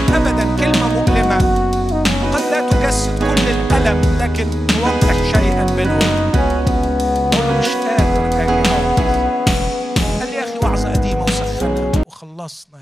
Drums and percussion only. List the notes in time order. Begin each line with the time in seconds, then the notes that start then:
0.08 kick, ride
0.25 ride
0.41 ride
0.58 ride
0.74 snare, ride
0.90 ride
1.07 kick, ride
1.23 ride
1.40 kick, ride
1.56 ride
1.73 ride
1.89 ride
2.05 snare, ride
2.38 open hi-hat, ride
2.55 ride
2.71 kick, ride
2.88 ride
3.04 ride
3.21 ride
3.37 snare, ride
3.54 ride
3.70 kick, ride
3.86 ride
4.03 kick, ride
4.20 ride
4.36 ride
4.52 ride
4.69 snare, ride
5.01 kick, open hi-hat, ride
5.18 ride
5.35 kick, ride
5.52 ride
5.68 ride
5.85 ride
6.01 snare, ride
6.17 ride
6.34 kick, ride
6.50 ride
6.67 kick, ride
6.83 ride
7.00 ride
7.16 ride
7.32 snare, ride
7.65 open hi-hat, ride
7.82 ride
7.98 kick, ride
8.16 ride
8.32 ride
8.48 ride
8.65 snare, ride
8.97 kick, ride
9.14 ride
9.47 kick, snare, crash
9.96 kick, snare, crash
10.62 kick, closed hi-hat
10.79 closed hi-hat
10.95 kick, closed hi-hat
11.11 closed hi-hat
11.27 snare, closed hi-hat
11.44 closed hi-hat
11.60 closed hi-hat
11.77 closed hi-hat
11.93 kick, snare, closed hi-hat